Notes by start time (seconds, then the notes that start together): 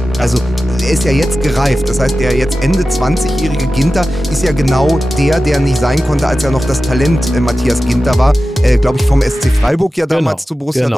Already playing: B1 D#3 F#3 B3
0.15 closed hi-hat
0.36 closed hi-hat
0.58 closed hi-hat
0.79 closed hi-hat
1.01 closed hi-hat
1.22 F#1 G#3 A#3 G#4, closed hi-hat
1.44 closed hi-hat
1.56 closed hi-hat
1.66 G#4, closed hi-hat
1.87 closed hi-hat
2.09 G#4, closed hi-hat
2.30 closed hi-hat
2.52 E4, closed hi-hat
2.74 closed hi-hat
2.85 F#4
2.95 closed hi-hat
3.17 F#4, closed hi-hat
3.29 closed hi-hat
3.38 closed hi-hat
3.50 E4
3.60 closed hi-hat
3.81 E4, closed hi-hat
4.03 closed hi-hat
4.25 closed hi-hat
4.46 closed hi-hat
4.68 B1 D#3 B3 F#4, closed hi-hat
4.89 closed hi-hat
5.01 closed hi-hat
5.11 F#4, closed hi-hat
5.33 closed hi-hat
5.54 F#4, closed hi-hat
5.76 closed hi-hat
5.97 D#4, closed hi-hat
6.19 closed hi-hat
6.31 D#4
6.40 closed hi-hat
6.62 D#4, closed hi-hat
6.74 closed hi-hat
6.84 closed hi-hat
6.95 C#4
7.05 closed hi-hat
7.27 B3, closed hi-hat
7.48 closed hi-hat
7.70 closed hi-hat
7.82 closed hi-hat
7.92 closed hi-hat
8.13 B2 G#3 A#3 G#4, kick, closed hi-hat, riser
8.35 closed hi-hat
8.56 G#4, kick, closed hi-hat
8.68 closed hi-hat
8.99 G#4, kick, closed hi-hat
9.21 closed hi-hat
9.43 D#4, kick, closed hi-hat
9.54 closed hi-hat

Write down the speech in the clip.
Also er ist ja jetzt gereift. Das heißt, der jetzt Ende 20-jährige Ginter ist ja genau der, der nicht sein konnte, als er noch das Talent äh, Matthias Ginter war. Äh, Glaube ich, vom SC Freiburg ja damals Genau, zu Borussia genau.